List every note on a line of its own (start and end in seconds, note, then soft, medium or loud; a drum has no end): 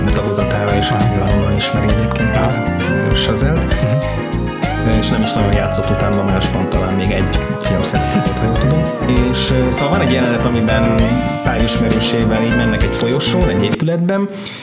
0.08 0.22 C#2 medium
0.08 0.27 F#3 medium
0.08 0.38 G#3 medium
0.08 0.27 B3 medium
0.08 0.27 D#4 medium
0.08 0.28 G#4 medium
0.08 0.39 B4 medium
0.08 kick loud
0.08 closed hi-hat medium
0.38 0.52 B1 medium
0.38 0.55 F#3 medium
0.38 0.54 B3 soft
0.38 0.54 B3 medium
0.38 0.54 D#4 medium
0.38 0.53 G#4 medium
0.38 0.54 D#5 medium
0.38 closed hi-hat medium
0.53 1.10 D#3 medium
0.53 1.11 G#3 medium
0.53 0.70 G#3 medium
0.53 1.11 B3 medium
0.53 0.73 B3 soft
0.53 1.11 C#4 medium
0.53 0.73 D#4 soft
0.53 1.11 F#4 medium
0.53 0.73 G#4 medium
0.53 0.69 B4 medium
0.68 0.82 C#2 medium
0.68 1.27 D#4 medium
0.68 1.31 F#5 loud
0.68 closed hi-hat medium
0.85 0.99 B3 soft
0.85 0.99 D#4 soft
0.85 0.99 G#4 medium
1.00 1.26 B1 medium
1.00 1.18 F#3 medium
1.00 1.18 B3 medium
1.00 1.18 D#4 medium
1.00 1.18 G#4 medium
1.00 snare loud
1.00 closed hi-hat medium
1.15 1.71 D#3 medium
1.15 1.71 G#3 medium
1.15 1.71 B3 medium
1.15 1.71 C#4 medium
1.15 1.71 F#4 medium
1.27 1.56 C#2 medium
1.27 1.45 F#3 medium
1.27 1.45 B3 soft
1.27 1.44 D#4 medium
1.27 1.44 G#4 medium
1.27 1.41 D#5 medium
1.27 kick medium
1.27 closed hi-hat medium
1.32 1.45 B3 medium
1.42 1.64 B3 soft
1.42 1.63 D#4 soft
1.42 1.63 G#4 soft
1.42 1.57 C#5 medium
1.47 1.60 A#3 medium
1.58 1.87 F5 medium
1.58 closed hi-hat medium
1.62 1.89 C#4 medium
1.75 1.88 C#2 medium
1.75 1.91 D#3 medium
1.75 1.91 G#3 medium
1.75 1.89 B3 soft
1.75 1.91 B3 medium
1.75 1.91 C#4 medium
1.75 1.90 D#4 soft
1.75 1.91 D#4 medium
1.75 1.90 G#4 soft
1.89 2.16 C2 medium
1.89 2.08 F3 medium
1.89 2.08 A#3 medium
1.89 2.20 A#3 medium
1.89 2.08 D4 medium
1.89 2.09 G4 medium
1.89 2.21 D5 medium
1.89 kick medium
1.89 closed hi-hat medium
2.19 2.46 C2 medium
2.19 2.35 F3 soft
2.19 2.35 A3 medium
2.19 2.35 A#3 medium
2.19 2.34 D4 medium
2.19 2.34 G4 medium
2.19 2.35 C5 medium
2.19 closed hi-hat medium
2.33 2.92 D3 medium
2.33 2.92 G3 medium
2.33 2.54 A#3 soft
2.33 2.92 A#3 medium
2.33 2.92 C4 medium
2.33 2.54 D4 soft
2.33 2.93 F4 medium
2.33 2.54 G4 medium
2.33 2.49 E5 medium
2.38 2.54 C4 medium
2.49 2.82 D4 medium
2.49 2.81 F5 medium
2.49 muted fretless electric bass stroke soft
2.49 closed hi-hat medium
2.65 2.92 F2 medium
2.65 2.79 A#3 soft
2.65 2.79 D4 soft
2.65 2.79 G4 soft
2.80 2.99 F3 medium
2.80 3.46 G3 medium
2.80 2.99 A#3 medium
2.80 2.99 D4 medium
2.80 2.99 G4 medium
2.80 3.45 C5 medium
2.80 snare medium
2.96 3.52 D3 medium
2.96 3.52 G3 medium
2.96 3.53 A#3 medium
2.96 3.52 C4 medium
2.96 3.53 G4 medium
3.10 3.24 C2 medium
3.10 3.26 F3 soft
3.10 3.26 A#3 medium
3.10 3.25 D4 medium
3.10 3.25 G4 medium
3.10 kick medium
3.26 3.45 A#3 soft
3.26 3.45 D4 soft
3.26 3.44 G4 soft
3.26 muted fretless electric bass stroke soft
3.26 mid tom medium
3.41 3.68 C2 medium
3.41 floor tom medium
3.56 3.72 D3 medium
3.56 3.72 G3 medium
3.56 3.72 A#3 medium
3.56 3.71 A#3 soft
3.56 3.72 C4 medium
3.56 3.72 D4 soft
3.56 3.72 E4 medium
3.56 3.72 G4 soft
3.56 floor tom medium
3.71 3.85 A#1 medium
3.71 3.90 F3 medium
3.71 3.90 C4 medium
3.71 4.13 C4 medium
3.71 3.90 D#4 medium
3.71 7.32 G#4 medium
3.71 3.90 G#4 medium
3.71 4.12 D#5 medium
3.71 5.52 A#5 medium
3.71 kick medium
3.71 closed hi-hat medium
4.02 4.15 G#1 medium
4.02 4.17 F3 soft
4.02 4.17 C4 medium
4.02 4.16 D#4 medium
4.02 4.16 G#4 medium
4.02 closed hi-hat medium
4.12 4.29 B3 medium
4.12 4.28 D5 medium
4.16 4.73 D#3 medium
4.16 4.73 G#3 medium
4.16 4.73 A#3 medium
4.16 4.74 C4 medium
4.16 4.36 C4 soft
4.16 4.36 D#4 soft
4.16 4.74 F4 medium
4.16 4.35 G#4 soft
4.32 4.45 A#1 medium
4.32 closed hi-hat medium
4.47 4.61 C4 soft
4.47 4.61 D#4 soft
4.47 4.62 G#4 soft
4.62 4.89 G#1 medium
4.62 4.81 F3 medium
4.62 4.80 C4 medium
4.62 4.81 D#4 medium
4.62 5.20 D#4 medium
4.62 4.81 G#4 medium
4.62 5.23 G5 medium
4.62 snare loud
4.62 closed hi-hat medium
4.77 5.34 D#3 medium
4.77 5.34 G#3 medium
4.77 5.34 A#3 medium
4.77 5.34 C4 medium
4.77 5.34 G#4 medium
4.92 5.18 A#1 medium
4.92 5.08 F3 medium
4.92 5.08 C4 medium
4.92 5.07 D#4 medium
4.92 5.07 G#4 medium
4.92 kick medium
4.92 closed hi-hat medium
5.08 5.27 C4 soft
5.08 5.27 D#4 soft
5.08 5.26 G#4 soft
5.22 5.52 D4 medium
5.22 5.52 F5 medium
5.22 closed hi-hat medium
5.37 5.51 G1 medium
5.37 5.53 D#3 medium
5.37 5.53 G#3 medium
5.37 5.53 A#3 medium
5.37 5.53 C4 medium
5.37 5.53 C4 soft
5.37 5.53 D#4 soft
5.37 5.53 G4 medium
5.37 5.52 G#4 soft
5.53 5.79 F#1 medium
5.53 5.71 E3 medium
5.53 5.72 B3 medium
5.53 5.72 C#4 medium
5.53 6.71 C#4 medium
5.53 5.72 G#4 medium
5.53 7.33 B4 medium
5.53 6.71 E5 medium
5.53 9.13 G#5 medium
5.53 7.33 E6 medium
5.53 kick loud
5.53 closed hi-hat medium
5.83 6.09 F#1 medium
5.83 5.98 E3 soft
5.83 5.98 B3 medium
5.83 5.97 C#4 medium
5.83 5.97 G#4 medium
5.83 closed hi-hat medium
5.98 6.55 E3 medium
5.98 6.55 G#3 medium
5.98 6.55 B3 medium
5.98 6.17 B3 soft
5.98 6.17 C#4 soft
5.98 6.55 C#4 medium
5.98 6.55 F#4 medium
5.98 6.17 G#4 medium
6.13 muted fretless electric bass stroke soft
6.13 closed hi-hat medium
6.28 6.54 B1 medium
6.28 6.42 B3 soft
6.28 6.42 C#4 soft
6.28 6.42 G#4 medium
6.42 6.62 E3 medium
6.42 6.62 B3 medium
6.42 6.62 C#4 medium
6.42 6.62 G#4 medium
6.42 snare loud
6.42 closed hi-hat medium
6.59 7.15 E3 medium
6.59 7.16 G#3 medium
6.59 7.16 B3 medium
6.59 7.16 C#4 medium
6.59 7.16 F#4 medium
6.73 6.87 F#1 medium
6.73 6.89 E3 medium
6.73 6.88 B3 medium
6.73 6.88 C#4 medium
6.73 6.87 G#4 medium
6.73 kick medium
6.73 closed hi-hat medium
6.88 7.08 B3 soft
6.88 7.08 C#4 medium
6.88 7.07 G#4 soft
6.88 muted fretless electric bass stroke soft
7.04 7.30 F#1 medium
7.04 closed hi-hat medium
7.19 7.35 E3 medium
7.19 7.35 G#3 medium
7.19 7.35 B3 medium
7.19 7.33 B3 soft
7.19 7.34 C#4 soft
7.19 7.35 C#4 medium
7.19 7.35 D#4 medium
7.19 7.33 G#4 soft
7.34 7.48 C#2 medium
7.34 7.53 F#3 medium
7.34 7.64 G#3 medium
7.34 7.53 B3 medium
7.34 7.53 D#4 medium
7.34 7.53 G#4 medium
7.34 7.63 B4 medium
7.34 9.14 C#5 medium
7.34 9.15 B5 medium
7.34 9.15 D#6 medium
7.34 kick medium
7.34 closed hi-hat medium
7.49 muted fretless electric bass stroke soft
7.64 7.78 B1 medium
7.64 7.80 F#3 medium
7.64 7.80 B3 medium
7.64 7.81 B3 medium
7.64 7.80 D#4 medium
7.64 7.79 G#4 medium
7.64 7.79 D#5 medium
7.64 closed hi-hat medium
7.80 8.37 D#3 medium
7.80 8.37 G#3 medium
7.80 7.89 A#3 medium
7.80 8.37 B3 medium
7.80 7.99 B3 soft
7.80 8.37 C#4 medium
7.80 7.99 D#4 soft
7.80 8.37 F#4 medium
7.80 7.99 G#4 medium
7.80 7.85 C#5 medium
7.95 8.08 C#2 medium
7.95 8.53 D#4 medium
7.95 8.58 F#5 medium
7.95 closed hi-hat medium
8.11 8.25 B3 soft
8.11 8.25 D#4 soft
8.11 8.26 G#4 soft
8.25 8.51 B1 medium
8.25 8.44 F#3 medium
8.25 8.44 B3 medium
8.25 8.44 D#4 medium
8.25 8.45 G#4 medium
8.25 snare loud
8.25 closed hi-hat medium
8.40 8.97 D#3 medium
8.40 8.97 G#3 medium
8.40 8.97 B3 medium
8.40 8.98 C#4 medium
8.40 8.97 F4 medium
8.56 8.82 C#2 medium
8.56 8.72 F#3 soft
8.56 8.72 B3 medium
8.56 9.01 B3 medium
8.56 8.72 D#4 medium
8.56 8.71 G#4 medium
8.56 9.04 D#5 medium
8.56 kick medium
8.56 closed hi-hat medium
8.72 8.91 B3 soft
8.72 8.91 D#4 soft
8.72 8.90 G#4 soft
8.86 closed hi-hat soft
9.00 9.14 B1 medium
9.00 9.16 D#3 medium
9.00 9.16 G#3 medium
9.00 9.14 A3 medium
9.00 9.16 B3 medium
9.00 9.17 B3 soft
9.00 9.17 C#4 medium
9.00 9.17 D#4 soft
9.00 9.17 F#4 medium
9.00 9.17 G#4 medium
9.00 9.19 C#5 medium
9.16 9.42 C2 medium
9.16 9.35 F3 medium
9.16 9.74 G3 medium
9.16 9.35 A#3 medium
9.16 9.35 D4 medium
9.16 9.36 G4 medium
9.16 10.34 A#4 medium
9.16 10.96 C5 medium
9.16 10.96 G5 medium
9.16 10.96 A#5 medium
9.16 10.96 D6 medium
9.16 kick medium
9.16 closed hi-hat medium
9.47 9.73 C2 medium
9.47 9.62 F3 soft
9.47 9.63 A#3 medium
9.47 9.62 D4 medium
9.47 9.61 G4 medium
9.47 closed hi-hat medium
9.61 10.18 D3 medium
9.61 10.18 G3 medium
9.61 10.19 A#3 medium
9.61 9.81 A#3 soft
9.61 10.19 C4 medium
9.61 9.81 D4 soft
9.61 10.19 F4 medium
9.61 9.81 G4 medium
9.77 10.07 D4 medium
9.77 10.07 F5 medium
9.77 closed hi-hat medium
9.92 10.18 F2 medium
9.92 10.07 A#3 soft
9.92 10.07 D4 soft
9.92 10.07 G4 medium
10.07 10.26 F3 medium
10.07 10.26 A#3 medium
10.07 10.65 A#3 medium
10.07 10.26 D4 medium
10.07 10.26 G4 medium
10.07 10.68 D5 medium
10.07 snare medium
10.22 10.79 D3 medium
10.22 10.79 G3 medium
10.22 10.79 A#3 medium
10.22 10.79 C4 medium
10.22 10.79 E4 medium
10.22 snare soft
10.38 10.51 C2 medium
10.38 10.54 F3 medium
10.38 10.54 A#3 medium
10.38 10.53 D4 medium
10.38 10.53 G4 medium
10.38 10.95 D5 medium
10.53 10.73 A#3 soft
10.53 10.72 D4 soft
10.53 10.72 G4 medium
10.53 muted fretless electric bass stroke soft
10.53 mid tom medium
10.68 10.94 C2 medium
10.68 10.98 C4 medium
10.68 11.00 E5 medium
10.68 mid tom medium
10.83 10.99 D3 medium
10.83 10.99 G3 medium
10.83 10.99 A#3 medium
10.83 10.99 A#3 soft
10.83 10.99 C4 medium
10.83 10.98 D4 soft
10.83 10.99 F4 loud
10.83 10.99 G4 soft
10.83 floor tom medium
10.99 11.24 A#1 medium
10.99 11.14 F3 medium
10.99 11.14 C4 medium
10.99 11.14 D4 medium
10.99 11.57 D4 medium
10.99 11.13 A4 medium
10.99 11.60 F5 medium
10.99 kick loud
10.99 crash medium
11.14 11.33 C4 soft
11.14 11.33 D4 soft
11.14 11.32 A4 soft
11.29 closed hi-hat medium
11.44 11.57 A#1 medium
11.44 11.58 C4 soft
11.44 11.59 D4 soft
11.44 11.59 A4 medium
11.59 11.78 F3 medium
11.59 12.47 A#3 medium
11.59 11.78 C4 soft
11.59 11.78 D4 medium
11.59 11.78 A4 medium
11.59 12.53 D5 medium
11.59 kick medium
11.59 closed hi-hat medium
11.74 12.00 A#1 medium
11.74 12.03 D3 medium
11.74 12.03 A3 medium
11.74 12.03 A#3 medium
11.74 12.03 C4 medium
11.74 12.03 F4 medium
11.90 12.05 F3 medium
11.90 12.05 C4 medium
11.90 12.05 D4 medium
11.90 12.04 A4 medium
11.90 snare loud
11.90 closed hi-hat medium
12.04 12.33 D3 medium
12.04 12.33 A3 medium
12.04 12.33 A#3 medium
12.04 12.33 C4 medium
12.04 12.24 C4 soft
12.04 12.24 D4 medium
12.04 12.33 F4 medium
12.04 12.23 A4 medium
12.20 12.33 A#1 medium
12.20 closed hi-hat medium
12.35 13.48 A#2 medium
12.35 13.48 D3 medium
12.35 13.48 F3 medium
12.35 13.48 C4 medium
12.35 12.50 C4 soft
12.35 12.50 D4 medium
12.35 13.48 D4 medium
12.35 12.50 A4 medium
12.50 12.76 A#1 medium
12.50 12.69 F3 medium
12.50 12.80 A3 medium
12.50 12.69 C4 medium
12.50 12.69 D4 medium
12.50 12.69 A4 medium
12.50 12.81 C5 medium
12.50 closed hi-hat medium
12.80 12.93 A#1 medium
12.80 12.96 F3 medium
12.80 13.26 F3 medium
12.80 12.96 C4 medium
12.80 12.96 D4 medium
12.80 12.95 A4 medium
12.80 13.38 A#4 medium
12.80 kick loud
12.80 closed hi-hat medium
12.96 13.15 C4 soft
12.96 13.15 D4 soft
12.96 13.14 A4 medium
13.11 muted fretless electric bass stroke soft
13.11 closed hi-hat medium
13.26 13.39 A#2 medium
13.26 13.41 C4 soft
13.26 13.41 D4 soft
13.26 13.41 A4 soft
13.41 13.60 F3 medium
13.41 13.70 F3 medium
13.41 13.60 C4 medium
13.41 13.60 D4 medium
13.41 13.60 A4 medium
13.41 13.72 A4 medium
13.41 kick medium
13.41 closed hi-hat medium
13.56 13.75 A#2 medium
13.56 13.75 D3 medium
13.56 13.75 A3 medium
13.56 13.75 A#3 medium
13.56 13.75 C4 medium
13.56 13.75 F4 medium
13.71 closed hi-hat medium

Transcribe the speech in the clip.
Tagozatára, és Aha. nyilván onnan ismeri egyébként Aha. Sazelt. Uh-huh. És nem is nagyon játszott utána másban, talán még egy film szerepe volt, ha jól tudom. És szóval van egy jelenet, amiben pár ismerősével így mennek egy folyosón, egy épületben,